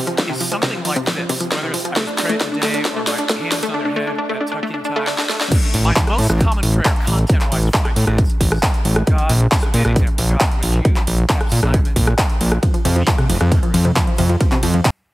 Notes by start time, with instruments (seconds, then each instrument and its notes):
0.07 synth arpeggio sound F3, closed hi-hat
0.18 synth arpeggio sound F3, kick, snare, closed hi-hat
0.29 synth arpeggio sound C3
0.41 synth arpeggio sound F3, open hi-hat
0.52 synth arpeggio sound F3, closed hi-hat
0.63 synth arpeggio sound C3, kick, snare, closed hi-hat
0.74 synth arpeggio sound F3
0.85 synth arpeggio sound F3, open hi-hat
0.96 synth arpeggio sound C3, closed hi-hat
1.07 synth arpeggio sound F3, kick, snare, closed hi-hat
1.18 synth arpeggio sound F3
1.29 synth arpeggio sound C3, kick, open hi-hat
1.40 synth arpeggio sound F3, closed hi-hat
1.52 synth arpeggio sound F3, kick, snare, closed hi-hat
1.63 synth arpeggio sound C3
1.74 synth arpeggio sound F3, open hi-hat
1.85 synth arpeggio sound F3, closed hi-hat
1.96 synth arpeggio sound A3, kick, snare, closed hi-hat
2.07 synth arpeggio sound D4
2.18 synth arpeggio sound D4, snare, open hi-hat
2.29 synth arpeggio sound A3, closed hi-hat
2.41 synth arpeggio sound D4, kick, snare, closed hi-hat
2.52 synth arpeggio sound D4
2.63 synth arpeggio sound A3, snare, open hi-hat
2.74 synth arpeggio sound D4, closed hi-hat
2.85 synth arpeggio sound D4, kick, snare, closed hi-hat
2.96 synth arpeggio sound A3
3.07 synth arpeggio sound D4, snare, open hi-hat
3.18 synth arpeggio sound D4, closed hi-hat
3.29 synth arpeggio sound A3, kick, snare, closed hi-hat
3.41 synth arpeggio sound D4
3.52 synth arpeggio sound D4, snare, open hi-hat
3.63 synth arpeggio sound A3, closed hi-hat
3.74 synth arpeggio sound D4
3.85 synth arpeggio sound D4
3.96 synth arpeggio sound A3
4.07 synth arpeggio sound D4
4.18 synth arpeggio sound D4
4.29 synth arpeggio sound A3
4.41 synth arpeggio sound D4
4.52 synth arpeggio sound D4
4.63 synth arpeggio sound A3
4.74 synth arpeggio sound D4
4.85 synth arpeggio sound D4
4.96 synth arpeggio sound A3
5.07 synth arpeggio sound D4, snare
5.18 synth arpeggio sound D4, snare
5.29 synth arpeggio sound A3, snare
5.40 synth arpeggio sound D4, snare
5.52 kick, closed hi-hat, crash
5.63 closed hi-hat
5.74 analog synth bass A1, open hi-hat
5.85 closed hi-hat
5.96 kick, clap, closed hi-hat
6.07 cross-stick, closed hi-hat
6.18 analog synth bass A2, open hi-hat
6.30 analog synth bass A1, cross-stick, closed hi-hat
6.41 kick, closed hi-hat
6.52 closed hi-hat
6.63 analog synth bass A1, open hi-hat
6.74 closed hi-hat
6.85 kick, clap, closed hi-hat
6.96 closed hi-hat
7.07 analog synth bass A1, open hi-hat
7.18 closed hi-hat
7.29 kick, closed hi-hat
7.41 clap, closed hi-hat
7.52 analog synth bass A1, open hi-hat
7.63 closed hi-hat
7.74 kick, clap, closed hi-hat
7.85 cross-stick, closed hi-hat
7.96 analog synth bass A2, open hi-hat
8.07 analog synth bass A1, cross-stick, closed hi-hat
8.18 kick, closed hi-hat
8.30 closed hi-hat
8.41 analog synth bass A1, kick, open hi-hat
8.52 cross-stick, closed hi-hat
8.63 kick, clap, closed hi-hat
8.74 closed hi-hat
8.85 analog synth bass A1, open hi-hat
8.96 cross-stick, closed hi-hat
9.07 kick, closed hi-hat
9.18 closed hi-hat
9.29 analog synth bass A#1, open hi-hat
9.41 closed hi-hat
9.52 kick, clap, closed hi-hat
9.63 cross-stick, closed hi-hat
9.74 analog synth bass A#2, open hi-hat
9.85 analog synth bass A#1, cross-stick, closed hi-hat
9.96 kick, closed hi-hat
10.07 closed hi-hat
10.18 analog synth bass A#1, open hi-hat
10.29 closed hi-hat
10.40 kick, clap, closed hi-hat
10.52 closed hi-hat
10.63 analog synth bass A#1, open hi-hat
10.74 closed hi-hat
10.85 kick, closed hi-hat
10.96 clap, closed hi-hat
11.07 analog synth bass A#1, open hi-hat
11.18 closed hi-hat
11.29 kick, clap, closed hi-hat
11.41 cross-stick, closed hi-hat
11.52 analog synth bass A#2, open hi-hat
11.63 analog synth bass A#1, cross-stick, closed hi-hat
11.74 kick, closed hi-hat
11.85 closed hi-hat
11.96 analog synth bass A#1, kick, open hi-hat
12.07 cross-stick, closed hi-hat
12.18 kick, clap, closed hi-hat
12.30 closed hi-hat
12.41 analog synth bass A#1, open hi-hat
12.52 cross-stick, closed hi-hat
12.63 synth arpeggio sound F3, kick, closed hi-hat, ride
12.74 synth arpeggio sound F3, closed hi-hat
12.85 analog synth bass F2, synth arpeggio sound C3, open hi-hat, ride
12.96 synth arpeggio sound F3, closed hi-hat
13.07 synth arpeggio sound F3, kick, clap, closed hi-hat, ride
13.18 synth arpeggio sound C3, cross-stick, closed hi-hat
13.29 analog synth bass F1, synth arpeggio sound F3, open hi-hat, ride
13.41 analog synth bass F2, synth arpeggio sound F3, cross-stick, closed hi-hat
13.52 synth arpeggio sound C3, kick, closed hi-hat, ride
13.63 synth arpeggio sound F3, closed hi-hat
13.74 analog synth bass F2, synth arpeggio sound F3, open hi-hat, ride
13.85 synth arpeggio sound C3, closed hi-hat
13.96 synth arpeggio sound F3, kick, clap, closed hi-hat, ride
14.07 synth arpeggio sound F3, closed hi-hat
14.18 analog synth bass F2, synth arpeggio sound C3, open hi-hat, ride
14.29 synth arpeggio sound F3, closed hi-hat
14.41 synth arpeggio sound F3, kick, closed hi-hat, ride
14.52 synth arpeggio sound C3, clap, closed hi-hat
14.63 analog synth bass F2, synth arpeggio sound F3, open hi-hat, ride
14.74 synth arpeggio sound F3, closed hi-hat
14.85 synth arpeggio sound C3, kick, clap, closed hi-hat, ride